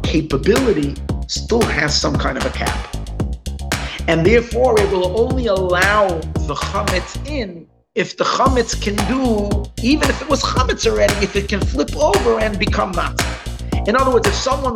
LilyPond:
<<
  \new Staff \with { instrumentName = "Fingered electric bass" } { \clef bass \time 4/4 \key ees \dorian \tempo 4 = 114 des,16 r16 aes,,16 des,16 des,16 r16 des,16 des,16 des,16 r16 des,16 des,16 des,16 r16 des,16 des,16 | des,16 r16 des,16 des,16 aes,,16 r16 aes,,16 aes,,16 des,16 r16 des,16 des,16 des,16 r16 des,16 des,16 | ees,16 r16 des,16 ees,16 ees,16 r16 ees,16 ees,16 ees,16 r16 ees,16 ees,16 ees,16 r16 ees,16 ees,16 | ees,16 r16 ees,16 ees,16 bes,,16 r16 bes,,16 bes,,16 r2 |
bes,,16 r16 aes,,16 bes,,16 bes,,16 r16 bes,,16 bes,,16 bes,,16 r16 bes,,16 bes,,16 bes,,16 r16 bes,,16 bes,,16 | ges,,16 r16 ges,,16 ges,,16 des,16 r16 des,16 des,16 ges,,16 r16 ges,,16 ges,,16 ges,,16 r16 ges,,16 ges,,16 | bes,,16 r16 aes,,16 bes,,16 bes,,16 r16 bes,,16 bes,,16 bes,,16 r16 bes,,16 bes,,16 bes,,16 r16 bes,,16 bes,,16 | }
  \new DrumStaff \with { instrumentName = "Drums" } \drummode { \time 4/4 <hh bd>16 hh16 hh16 hh16 <hc hh bd>16 hh16 hh16 hh16 <hh bd>16 hh16 hh16 hh16 <hc hh bd>16 hh16 hh16 hh16 | <hh bd>16 hh16 <hc hh>16 hh16 <hc hh bd>16 hh16 hh16 hh16 <hh bd>16 hh16 hh16 hh16 <hc hh bd>16 hh16 hh16 hh16 | <hh bd>16 hh16 hh16 hh16 <hc hh bd>16 hh16 hh16 hh16 <hh bd>16 hh16 hh16 hh16 <hc bd>16 hh16 hh16 hh16 | <hh bd>16 hh16 <hc hh>16 hh16 <hc hh bd>16 hh16 hh16 hh16 r4 r4 |
<cymc hh bd>16 hh16 hho16 hh16 <hc hh bd>16 hh16 hho16 hh16 <hh bd>16 hh16 hho16 hh16 <hc hh bd>8 hho16 hh16 | <hh bd>16 hh16 hho16 hh16 <hc hh bd>16 hh16 hho16 hh16 <hh bd>16 hh16 hho16 hh16 <hc hh bd>8 hho16 hh16 | <hh bd>16 hh16 hho16 hh16 <hc hh bd>16 hh16 hho16 hh16 <hh bd>16 hh16 hho16 hh16 <hc hh bd>8 hho16 hh16 | }
>>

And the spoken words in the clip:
capability still has some kind of a cap. And therefore, it will only allow the chametz in if the chametz can do, even if it was chametz already, if it can flip over and become matzah. In other words, if someone